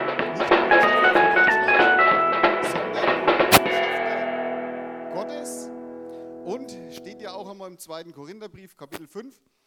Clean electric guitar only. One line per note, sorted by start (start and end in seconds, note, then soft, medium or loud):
0.00 0.15 E5 medium
0.71 0.83 G#5 loud
0.83 1.04 D#5 medium
1.04 1.09 F#5 loud
1.16 1.36 G#5 loud
1.36 1.48 F#5 loud
1.48 1.68 A5 loud
1.68 1.75 G#5 medium
1.77 2.00 F#5 loud
1.77 1.79 G#5 medium
1.99 3.07 E5 medium